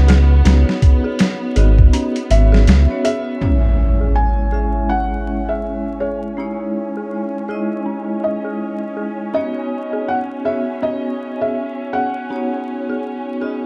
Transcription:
Already playing: C#2 B3 C#4 D#4 F#4 G#4 C#5 D#5
0.08 G#4, snare, closed hi-hat
0.45 C#2 B3 C#4 D#4 F#4 C#5, snare, closed hi-hat
0.69 snare
0.82 kick, closed hi-hat
1.04 G#4
1.19 snare, closed hi-hat
1.56 G#1 B3 D#4 F#4 G#4 D#5, closed hi-hat
1.78 kick
1.93 C#4, closed hi-hat
2.16 closed hi-hat
2.30 G#1 B3 C#4 F#4 C#5 E5, closed hi-hat
2.52 G#4, snare
2.67 C#2, snare, closed hi-hat
2.90 B3 C#4 F#4 C#5
3.04 G#4 E5, closed hi-hat
3.41 G#3 C#4 E4 C#5, impact
4.00 G#4
4.15 G#5
4.51 G#3 C#4 E4 G#4 E5
4.89 C#4 F#5
5.49 G#4 E5
6.00 G#4 C#5
6.37 G#3 C#4 D#4 E4 C#5
6.97 G#4
7.48 G#3 D#4 E4 G#4 D#5
7.86 C#4
8.24 D#5
8.45 G#4
8.97 G#4
9.34 B3 C#4 D#4 F#4 C#5 D#5
9.93 G#4
10.08 F#5
10.45 B3 C#4 F#4 G#4 C#5 E5
10.82 C#4 D#5
11.41 G#4 E5
11.93 G#4 F#5
12.30 B3 C#4 D#4 F#4 C#5
12.89 G#4
13.41 B3 D#4 F#4 G#4 D#5

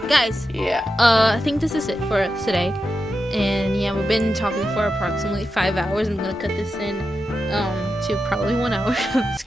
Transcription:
Already playing: A4
0.02 E3 A3 C4 A4
0.17 muted picked electric bass stroke
0.30 C2
0.58 A5 C6
0.73 A5
0.86 A1 E5 G5
1.00 F#1 C5 E5
1.14 G1 D3 G3 B3 G4
1.56 A1
1.70 D3 G3 B3 G4
1.85 muted picked electric bass stroke
1.99 B1 G4
2.26 D3 G3 B3 G4
2.42 muted picked electric bass stroke
2.54 G1
2.82 G1 D3 G3 B3 G4 A4
3.09 B1 B4
3.38 C2 E3 G3 C4 G4
3.65 C2
3.89 D5
3.93 D2 E3 G3 C4 G4 C5
4.21 E2
4.50 E3 G3 C4 G4 E5
4.63 C3
4.77 E2
4.91 C2
5.04 D2 E3 G3 C4 G4
5.34 C#2
5.60 D2 F3 A3 D4 A4
6.03 E2
6.18 F3 A3 D4 A4
6.32 muted picked electric bass stroke
6.46 F2 A4
6.73 F3 A3 D4 A4
6.87 muted picked electric bass stroke
7.00 D2
7.28 D2 F3 A3 D4 A4
7.33 C5
7.56 A1 E3 A3 C4 A4
7.60 D5
7.84 A1
8.12 B1
8.41 C2 E3 A3 C4 A4 E5
8.68 B1
8.97 E3 A3 C4 A4 G5
9.11 muted picked electric bass stroke
9.24 C2

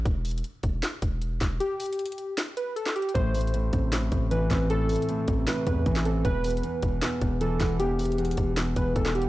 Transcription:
0.06 E1, kick, closed hi-hat
0.25 closed hi-hat, open hi-hat
0.31 closed hi-hat
0.38 closed hi-hat
0.44 closed hi-hat
0.63 E1, kick, closed hi-hat
0.83 snare, clap, closed hi-hat
1.02 E1, kick, closed hi-hat
1.22 closed hi-hat
1.41 E1, kick, snare, clap, closed hi-hat
1.60 G4, closed hi-hat
1.80 closed hi-hat, open hi-hat
1.86 closed hi-hat
1.93 closed hi-hat
1.99 closed hi-hat
2.06 closed hi-hat
2.12 closed hi-hat
2.18 closed hi-hat
2.38 snare, clap, closed hi-hat
2.57 B4, closed hi-hat
2.76 A4, closed hi-hat
2.86 snare, clap
2.96 G4, closed hi-hat
3.02 closed hi-hat
3.09 closed hi-hat
3.14 A1 A2 C5, kick, closed hi-hat
3.35 A2, closed hi-hat, open hi-hat
3.41 closed hi-hat
3.47 closed hi-hat
3.54 A2, closed hi-hat
3.73 A1 C3, kick, closed hi-hat
3.92 A2, snare, clap, closed hi-hat
4.12 A1 A2, kick, closed hi-hat
4.31 E3 B4, closed hi-hat
4.50 A1 C4, kick, snare, clap, closed hi-hat
4.70 A2 A4, closed hi-hat
4.89 A2, closed hi-hat, open hi-hat
4.96 closed hi-hat
5.02 closed hi-hat
5.09 A2, closed hi-hat
5.28 A1 C3, kick, closed hi-hat
5.47 A2 B4, snare, clap, closed hi-hat
5.66 E2 A2 B4, kick, closed hi-hat
5.86 A1 E3, kick, closed hi-hat
5.96 snare, clap
6.05 C4 A4, closed hi-hat
6.25 E1 E2 B4, kick, closed hi-hat
6.44 E2, closed hi-hat, open hi-hat
6.51 closed hi-hat
6.57 closed hi-hat
6.63 E2, closed hi-hat
6.82 E1 B2, kick, closed hi-hat
7.02 E2, snare, clap, closed hi-hat
7.21 E1 E2, kick, closed hi-hat
7.41 E3 A4, closed hi-hat
7.60 E1 B3, kick, snare, clap, closed hi-hat
7.79 E2 G4, closed hi-hat
7.99 E2, closed hi-hat, open hi-hat
8.05 closed hi-hat
8.12 closed hi-hat
8.18 E2, closed hi-hat
8.25 closed hi-hat
8.31 closed hi-hat
8.37 E1 B2, kick, closed hi-hat
8.57 E2, snare, clap, closed hi-hat
8.76 E1 E2 B4, kick, closed hi-hat
8.95 E1 E3 A4, kick, closed hi-hat
9.05 snare, clap
9.15 B3 G4, closed hi-hat
9.22 closed hi-hat

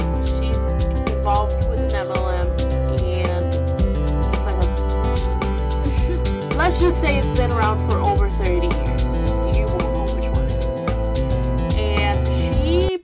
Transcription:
Already playing: C2 E3 C4 D4 G4 A4 B4 C5 D5 B5
0.13 C4, mid tom, shaker
0.25 C3, kick, shaker
0.41 shaker
0.52 G3 C5, mid tom, shaker
0.67 E3, shaker
0.79 kick, shaker
0.95 C4, mid tom, shaker
1.07 C2 C3 C5, cross-stick, shaker
1.22 shaker
1.34 G3 E5, mid tom, shaker
1.50 E3, shaker
1.61 kick, shaker
1.76 C4, mid tom, shaker
1.89 C3 C5, shaker
2.05 shaker
2.15 C2 G3, cross-stick, mid tom, shaker
2.31 E3, shaker
2.43 C5, kick
2.58 C4, mid tom, shaker
2.70 C3, shaker
2.85 shaker
2.97 E2 G3, kick, mid tom, shaker
3.13 E3, shaker
3.25 C5, cross-stick
3.40 C4, mid tom, shaker
3.52 C3, shaker
3.67 shaker
3.78 B1 G3 B4, kick, mid tom, shaker
3.95 D3, shaker
4.03 D4
4.07 shaker
4.20 B3 B5, mid tom, shaker
4.33 B2, cross-stick, shaker
4.49 shaker
4.61 G3 B4, kick, mid tom, shaker
4.77 D3, shaker
4.89 shaker
4.99 A4
5.04 B3, mid tom, shaker
5.15 B2, kick, shaker
5.18 shaker
5.21 shaker
5.23 shaker
5.30 shaker
5.42 B1 G3, cross-stick, mid tom, shaker
5.58 D3, shaker
5.70 shaker
5.85 B3, mid tom, shaker
5.96 B2 B4, kick, shaker
6.13 shaker
6.25 G3, mid tom, shaker
6.41 D3, shaker
6.51 B1 B4, cross-stick, shaker
6.67 B3, mid tom, shaker
6.79 B2, kick, shaker
6.95 shaker
7.06 G3, mid tom, shaker
7.09 mid tom
7.12 mid tom
7.14 mid tom
7.16 mid tom
7.19 D3, mid tom, shaker
7.33 E2 B4, kick, shaker
7.50 B3, mid tom, shaker
7.62 B2, cross-stick, shaker
7.78 shaker
7.88 G3 B4, mid tom, shaker
8.04 D3, shaker
8.16 A1 A3, kick, shaker
8.31 E3, shaker
8.43 A2 C5, mid tom, shaker
8.54 C4 E4
8.60 shaker
8.71 C3, cross-stick, shaker
8.86 B2, mid tom, shaker
8.97 kick, shaker
9.14 E3, shaker
9.25 A2 C5, mid tom, shaker
9.42 shaker
9.52 C3, kick, shaker
9.67 B2, mid tom, shaker
9.80 A1, cross-stick, shaker
9.95 E3, shaker
10.07 A2, shaker
10.22 shaker
10.34 C3, kick, shaker
10.49 B2, mid tom, shaker
10.61 C5, shaker
10.76 E3, shaker
10.88 A1 A2, cross-stick, mid tom, shaker
11.04 shaker
11.14 C3 C5, kick, shaker
11.30 B2, mid tom, shaker
11.43 shaker
11.58 E3, shaker
11.70 D2 A2, kick, mid tom, shaker
11.86 shaker
11.97 C3 C5, cross-stick, shaker
12.13 B2, mid tom, shaker
12.25 shaker
12.40 E3
12.51 D2 A2 D4 C5, kick, mid tom, shaker
12.68 shaker
12.80 D3 A4, shaker

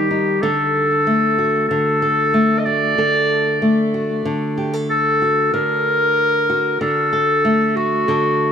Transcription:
Already playing: D#3 G3 G4
0.11 D#4
0.42 D3 A4
1.07 A3
1.38 F#4
1.68 D3 A4
2.02 A4
2.34 A3
2.59 D#5
2.65 F#4 D5
2.98 D3 A4
3.62 A3
3.94 F#4
4.25 D3
4.57 G4
4.74 A4
4.90 A4
5.22 F#4
5.53 D3 A#4
6.50 F#4
6.81 D3 A4
7.13 A4
7.45 A3
7.76 F#4
8.08 D3 A4

